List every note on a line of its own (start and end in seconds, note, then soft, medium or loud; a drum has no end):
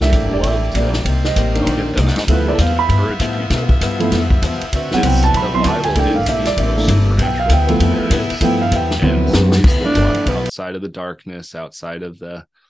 0.00 0.12 C2 medium
0.00 1.01 E3 soft
0.00 1.01 A3 soft
0.00 1.02 A#3 soft
0.00 1.02 D4 soft
0.00 1.04 E4 medium
0.00 1.01 G4 medium
0.00 1.04 D5 medium
0.00 0.30 E5 medium
0.00 snare medium
0.12 0.22 A#1 medium
0.12 0.33 C3 medium
0.12 0.34 A#3 medium
0.12 0.34 E4 medium
0.12 0.34 A4 medium
0.12 kick soft
0.12 hi-hat pedal medium
0.12 ride medium
0.22 0.32 G1 soft
0.32 0.42 E1 medium
0.32 0.44 D5 medium
0.43 0.73 A1 medium
0.43 0.64 C3 soft
0.43 0.65 A#3 soft
0.43 0.65 E4 soft
0.43 0.74 E5 medium
0.43 kick soft
0.43 ride medium
0.47 0.66 A4 medium
0.74 1.04 A#1 medium
0.74 0.95 C3 medium
0.74 0.95 A#3 medium
0.74 0.96 E4 medium
0.74 0.96 A4 medium
0.74 1.22 D5 medium
0.74 kick soft
0.74 hi-hat pedal medium
0.74 ride medium
0.93 snare soft
1.03 1.35 C2 medium
1.03 1.25 C3 soft
1.03 1.26 G3 soft
1.03 2.10 C4 medium
1.03 2.10 G4 medium
1.03 2.10 A#4 medium
1.03 2.10 C5 medium
1.03 kick soft
1.03 ride medium
1.07 1.26 A#3 medium
1.07 1.27 D#4 soft
1.24 1.53 D#5 medium
1.24 snare soft
1.36 1.66 A1 medium
1.36 1.56 C3 medium
1.36 1.56 G3 medium
1.36 1.57 A#3 medium
1.36 1.57 D#4 medium
1.36 kick soft
1.36 hi-hat pedal soft
1.36 ride medium
1.55 1.95 D#3 medium
1.55 1.96 A#3 soft
1.55 1.96 D4 medium
1.55 ride soft
1.66 1.96 A#1 medium
1.66 1.86 C3 medium
1.66 1.87 G3 medium
1.66 1.88 A#3 medium
1.66 1.88 D#4 medium
1.66 kick soft
1.66 ride medium
1.97 2.15 C2 loud
1.97 2.17 C3 medium
1.97 2.18 G3 medium
1.97 2.18 A#3 medium
1.97 2.18 D#4 medium
1.97 kick soft
1.97 hi-hat pedal medium
1.97 ride medium
2.07 snare soft
2.16 muted upright bass stroke soft
2.16 snare soft
2.16 ride medium
2.27 2.57 D2 medium
2.27 2.48 G2 soft
2.27 2.50 F3 soft
2.27 2.48 F3 soft
2.27 2.51 A3 soft
2.27 4.71 B3 medium
2.27 2.51 B3 soft
2.27 2.49 B3 medium
2.27 2.51 E4 soft
2.27 2.50 E4 soft
2.27 4.71 F4 medium
2.27 4.71 A4 medium
2.27 4.71 E5 medium
2.27 kick soft
2.27 ride medium
2.31 2.48 B4 medium
2.48 2.59 D5 medium
2.58 2.88 E2 loud
2.58 2.79 G2 medium
2.58 2.79 F3 medium
2.58 2.79 B3 medium
2.58 2.80 E4 medium
2.58 2.78 F5 medium
2.58 kick soft
2.58 hi-hat pedal medium
2.58 ride medium
2.79 3.18 B5 loud
2.89 3.07 G2 medium
2.89 3.09 G2 soft
2.89 3.10 F3 medium
2.89 3.10 B3 medium
2.89 3.11 E4 medium
2.89 kick soft
2.89 ride medium
3.08 muted upright bass stroke soft
3.19 3.40 G2 medium
3.19 3.49 A2 loud
3.19 3.40 F3 medium
3.19 3.41 B3 medium
3.19 3.41 E4 medium
3.19 kick soft
3.19 hi-hat pedal medium
3.19 ride medium
3.50 3.71 G2 medium
3.50 3.80 B2 medium
3.50 3.71 F3 medium
3.50 3.72 B3 soft
3.50 3.72 E4 medium
3.50 kick soft
3.50 snare soft
3.50 ride medium
3.69 kick medium
3.81 4.01 G2 medium
3.81 4.11 G2 medium
3.81 4.01 F3 medium
3.81 4.02 B3 medium
3.81 4.02 E4 medium
3.81 kick soft
3.81 hi-hat pedal medium
3.81 ride medium
3.99 4.18 F3 soft
3.99 4.18 A3 soft
3.99 4.18 B3 soft
3.99 4.19 E4 medium
3.99 ride soft
4.12 4.41 F2 medium
4.12 4.32 G2 medium
4.12 4.33 F3 medium
4.12 4.33 B3 medium
4.12 4.34 E4 medium
4.12 kick soft
4.12 snare soft
4.12 ride medium
4.30 kick medium
4.42 4.60 E2 loud
4.42 4.63 G2 medium
4.42 4.63 F3 medium
4.42 4.64 B3 medium
4.42 4.64 E4 medium
4.42 kick soft
4.42 hi-hat pedal medium
4.42 ride medium
4.61 muted upright bass stroke soft
4.61 ride soft
4.72 4.90 D2 medium
4.72 4.93 D3 soft
4.72 4.94 C4 soft
4.72 5.94 D4 medium
4.72 5.94 F#4 medium
4.72 4.94 F#4 soft
4.72 5.94 B4 medium
4.72 5.94 E5 medium
4.72 4.93 E5 medium
4.72 kick soft
4.72 ride medium
4.76 4.95 B4 medium
4.91 5.33 F#3 medium
4.91 5.33 B3 soft
4.91 5.33 C4 soft
4.91 5.33 E4 medium
4.91 5.05 F#5 medium
4.91 muted upright bass stroke soft
4.91 snare soft
5.03 5.33 C2 medium
5.03 5.24 D3 medium
5.03 5.24 C4 medium
5.03 5.25 F#4 medium
5.03 5.25 B4 medium
5.03 kick soft
5.03 hi-hat pedal medium
5.03 ride medium
5.07 5.24 G5 medium
5.22 5.35 A5 medium
5.22 ride soft
5.34 5.64 B1 medium
5.34 5.55 D3 medium
5.34 5.55 C4 medium
5.34 5.56 F#4 soft
5.34 5.56 B4 medium
5.34 5.54 B5 medium
5.34 kick soft
5.34 ride medium
5.53 5.64 F#3 soft
5.53 5.64 B3 soft
5.53 5.64 C4 soft
5.53 5.65 E4 medium
5.53 5.66 C6 medium
5.64 5.95 D2 medium
5.64 5.85 D3 medium
5.64 5.86 C4 medium
5.64 5.86 F#4 medium
5.64 5.86 B4 medium
5.64 5.85 A5 medium
5.64 kick soft
5.64 hi-hat pedal medium
5.64 ride medium
5.83 5.96 G#5 medium
5.83 ride medium
5.95 6.06 C2 medium
5.95 6.16 C3 soft
5.95 6.19 E3 soft
5.95 6.19 A3 soft
5.95 7.17 A#3 medium
5.95 6.19 A#3 soft
5.95 6.17 A#3 medium
5.95 6.19 D4 soft
5.95 7.17 E4 medium
5.95 6.17 E4 soft
5.95 9.00 A4 medium
5.95 7.17 D5 medium
5.95 6.16 G5 medium
5.95 kick soft
5.95 ride medium
5.99 6.18 A4 medium
6.06 6.16 A#1 medium
6.16 6.25 G1 medium
6.16 6.27 F5 medium
6.26 6.56 A#1 medium
6.26 6.47 C3 medium
6.26 6.47 A#3 medium
6.26 6.48 E4 medium
6.26 6.48 A4 medium
6.26 6.46 E5 medium
6.26 kick soft
6.26 hi-hat pedal medium
6.26 ride medium
6.45 6.58 D5 medium
6.45 snare soft
6.45 ride medium
6.57 6.87 A1 medium
6.57 6.77 C3 soft
6.57 6.78 A#3 medium
6.57 6.79 E4 medium
6.57 6.79 A4 medium
6.57 6.87 E5 medium
6.57 kick soft
6.57 ride medium
6.77 6.87 E3 soft
6.77 6.87 A3 soft
6.77 6.88 A#3 soft
6.77 6.88 D4 soft
6.88 7.18 G1 loud
6.88 7.08 C3 medium
6.88 7.09 A#3 medium
6.88 7.09 E4 medium
6.88 7.09 A4 medium
6.88 kick soft
6.88 hi-hat pedal medium
6.88 ride medium
7.18 7.48 B1 medium
7.18 7.38 G2 soft
7.18 7.39 F3 soft
7.18 9.01 B3 medium
7.18 7.40 B3 medium
7.18 9.01 E4 medium
7.18 7.40 E4 soft
7.18 9.49 E5 medium
7.18 kick soft
7.18 ride medium
7.23 7.39 G5 medium
7.40 7.50 F5 medium
7.49 7.79 D2 medium
7.49 7.69 G2 medium
7.49 7.70 F3 medium
7.49 7.70 B3 medium
7.49 7.70 E4 medium
7.49 kick soft
7.49 hi-hat pedal medium
7.49 ride medium
7.53 7.98 G5 medium
7.68 8.09 F3 medium
7.68 8.10 A3 soft
7.68 8.10 B3 soft
7.68 8.10 E4 medium
7.68 ride medium
7.79 7.98 F2 medium
7.79 8.00 G2 soft
7.79 8.00 F3 medium
7.79 8.01 B3 medium
7.79 8.01 E4 soft
7.79 kick soft
7.79 ride medium
7.99 muted upright bass stroke soft
8.10 8.31 G2 medium
8.10 8.28 A2 loud
8.10 8.31 F3 medium
8.10 8.32 B3 medium
8.10 8.32 E4 medium
8.10 kick soft
8.10 hi-hat pedal medium
8.10 ride medium
8.30 muted upright bass stroke soft
8.30 ride medium
8.41 8.61 G2 soft
8.41 8.71 G2 medium
8.41 8.62 F3 medium
8.41 8.64 F3 soft
8.41 8.59 A3 soft
8.41 8.65 B3 soft
8.41 8.62 B3 medium
8.41 8.65 E4 medium
8.41 8.63 E4 medium
8.41 8.61 G5 medium
8.41 kick soft
8.41 ride medium
8.62 8.73 F5 medium
8.72 9.02 E2 medium
8.72 8.92 G2 medium
8.72 8.93 F3 medium
8.72 8.93 B3 medium
8.72 8.93 E4 medium
8.72 kick soft
8.72 hi-hat pedal medium
8.72 ride medium
8.76 9.03 G5 medium
8.91 snare soft
9.02 9.33 D2 medium
9.02 9.23 D3 soft
9.02 9.50 F#3 soft
9.02 9.50 B3 soft
9.02 9.23 C4 soft
9.02 9.51 C4 soft
9.02 9.51 E4 soft
9.02 9.49 F#4 medium
9.02 9.24 F#4 medium
9.02 9.49 B4 medium
9.02 9.24 B4 medium
9.02 high tom medium
9.33 9.64 F#2 loud
9.33 9.54 D3 medium
9.33 9.54 C4 medium
9.33 9.55 F#4 medium
9.33 9.55 B4 medium
9.33 snare medium
9.33 hi-hat pedal medium
9.52 snare medium
9.64 9.82 D2 medium
9.64 9.85 G2 soft
9.64 10.50 F3 medium
9.64 9.85 F3 soft
9.64 10.50 B3 medium
9.64 9.86 B3 medium
9.64 9.84 B3 medium
9.64 10.50 E4 medium
9.64 9.86 E4 medium
9.64 10.50 A4 medium
9.64 kick medium
9.64 crash medium
9.83 10.24 F3 medium
9.83 10.24 A3 medium
9.83 10.24 B3 medium
9.83 10.24 D4 medium
9.83 10.30 D4 loud
9.83 10.24 E4 medium
9.83 muted upright bass stroke soft
9.95 10.13 G1 medium
9.95 10.16 G2 medium
9.95 10.16 F3 medium
9.95 10.17 B3 medium
9.95 10.17 E4 medium
9.95 kick soft
9.95 hi-hat pedal medium
9.95 ride medium
10.14 ride soft
10.26 10.50 B1 medium
10.26 10.46 G2 soft
10.26 10.47 F3 soft
10.26 10.47 B3 medium
10.26 10.50 B3 medium
10.26 10.48 E4 medium
10.26 kick soft
10.26 ride medium
10.46 ride medium